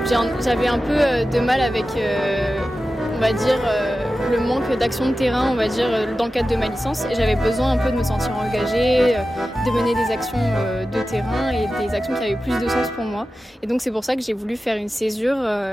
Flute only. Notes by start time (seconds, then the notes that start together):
Already playing: G4
0.23 E4
0.33 F#4
0.44 G4
0.55 F#4
0.74 D#4 E4
0.85 E4
1.54 G4
1.73 F#4
1.85 A4
1.95 B4
2.16 A4
2.28 G4
2.38 F#4
2.48 G4
2.58 F#4
2.78 E4
2.97 D#4
3.18 G4
3.37 A4
3.57 B4
3.77 C5
3.98 A4
4.17 B4
4.38 A4
4.58 F#4
4.77 G4
5.59 E4
5.67 F#4
5.75 E4
5.82 F#4
5.89 E4
5.97 F#4
6.04 E4
6.39 A5
6.48 G5
6.66 F#5 G5
6.78 G5
6.97 D#5
7.06 E5
7.26 F#5
7.36 E5
7.56 D#5
7.96 B5
8.05 G5
8.25 F#5
8.35 G5
8.54 D#5
8.65 E5
8.84 F#5
8.93 E5
9.14 G5
9.54 A5
9.66 C6
9.81 B5
9.94 A5
10.07 G5
10.19 F#5
10.33 E5
11.12 F#5 G5
11.19 G5
11.25 F#5
11.38 E5
11.51 F#5
11.63 G5
11.74 F#5
11.88 E5
12.67 E5